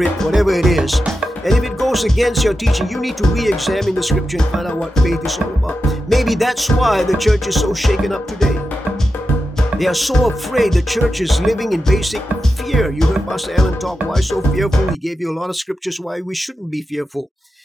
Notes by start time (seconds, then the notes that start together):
0.05 djembe slap, djembe tone
0.19 cowbell, djembe tone, high conga, shekere
0.34 bombo low, djembe tone
0.49 cowbell, djembe slap
0.63 cowbell, djembe tone, low conga, djembe bass, shekere
0.78 bombo rim, djembe slap, djembe tone, high conga
0.93 bombo rim, bombo low, cowbell, djembe slap, high conga
1.06 bombo rim, djembe slap, djembe tone, high conga, shekere
1.22 bombo rim, cowbell
1.36 djembe slap, high conga
1.50 bombo low, cowbell, djembe tone, djembe bass, low conga, shekere
1.66 bombo rim, cowbell
1.79 djembe slap
1.94 bombo rim, cowbell, djembe tone, high conga
2.09 bombo rim, bombo low, djembe slap, shekere
2.23 cowbell, djembe slap
2.37 cowbell, high conga, djembe tone, low conga, djembe bass
2.65 bombo low, cowbell, djembe slap, shekere
2.81 bombo rim, high conga, djembe tone
2.95 cowbell, djembe slap, high conga
3.09 djembe slap
3.23 bombo low, cowbell, djembe tone, djembe bass, low conga, shekere
3.38 bombo rim, cowbell
3.52 djembe slap
3.67 bombo rim, cowbell, djembe tone, high conga
3.81 bombo rim, djembe slap, shekere
3.96 cowbell, djembe slap
4.10 cowbell, djembe tone, high conga, djembe bass, low conga
4.39 bombo low, cowbell, djembe slap, shekere
4.53 bombo rim, djembe tone, high conga
4.68 cowbell, djembe slap, high conga
4.82 djembe slap
4.96 bombo low, cowbell, djembe tone, djembe bass, low conga, shekere
5.12 bombo rim, cowbell
5.25 djembe slap
5.40 bombo rim, cowbell, djembe tone, high conga
5.56 bombo rim, bombo low
5.69 cowbell, djembe slap
5.83 cowbell, djembe tone, high conga, djembe bass, low conga
6.12 bombo low, cowbell, djembe slap, shekere
6.28 bombo rim, high conga, djembe tone
6.41 cowbell, djembe slap, high conga
6.58 djembe slap
6.68 bombo low, cowbell, djembe slap, high conga, djembe tone, low conga, djembe bass, shekere
6.84 cowbell
6.99 djembe slap, high conga
7.13 bombo rim, cowbell, djembe slap, djembe tone, high conga
7.27 bombo low, shekere
7.42 cowbell, djembe slap, high conga
7.55 cowbell, djembe tone, high conga, djembe bass, low conga
7.70 bombo rim, djembe slap
7.84 bombo rim, bombo low, cowbell, djembe slap, high conga, shekere
7.99 bombo rim, djembe slap, djembe tone, high conga
8.14 cowbell, high conga
8.28 djembe slap, high conga, shekere
8.41 bombo low, cowbell, djembe tone, djembe bass, low conga, shekere
8.57 bombo rim, cowbell
8.71 djembe slap
8.85 bombo rim, cowbell, djembe tone, high conga
9.00 bombo rim, bombo low, djembe slap, shekere
9.14 cowbell, djembe slap
9.29 cowbell, djembe tone, high conga, djembe bass, low conga
9.57 bombo low, cowbell, djembe slap, shekere
9.72 bombo rim, djembe tone, high conga
9.86 cowbell, djembe slap, high conga
10.01 djembe slap
10.14 bombo low, cowbell, djembe tone, djembe bass, low conga, shekere
10.30 bombo rim, cowbell
10.44 djembe slap
10.58 bombo rim, cowbell, djembe tone, high conga
10.72 bombo rim, bombo low, djembe slap, shekere
10.87 cowbell, djembe slap
11.01 cowbell, high conga, djembe tone, low conga, djembe bass
11.29 bombo low, cowbell, djembe slap
11.44 bombo rim, djembe tone, high conga
11.58 cowbell, djembe slap, high conga
11.72 djembe slap
11.86 bombo low, cowbell, djembe tone, djembe bass, low conga, shekere
12.03 bombo rim
12.15 djembe slap
12.29 bombo rim, cowbell, djembe tone, high conga
12.44 bombo rim, bombo low, djembe slap, shekere
12.58 cowbell, djembe slap
12.73 cowbell, djembe tone, high conga, djembe bass, low conga
13.01 bombo low, cowbell, djembe slap, shekere
13.15 bombo rim, djembe tone, high conga
13.30 cowbell, djembe slap, high conga
13.44 djembe slap
13.58 bombo rim, bombo low, cowbell, djembe tone, high conga, djembe bass, low conga, shekere
13.72 bombo rim, cowbell, djembe slap
13.87 high conga, shekere
14.01 bombo rim, cowbell, djembe slap, high conga, djembe tone
14.15 bombo rim, bombo low, shekere
14.30 cowbell, djembe slap
14.44 bombo rim, cowbell, djembe tone, djembe bass, low conga, shekere
14.60 low conga
14.72 bombo rim, bombo low, cowbell, djembe slap, low conga, shekere
14.88 bombo rim, djembe tone, low conga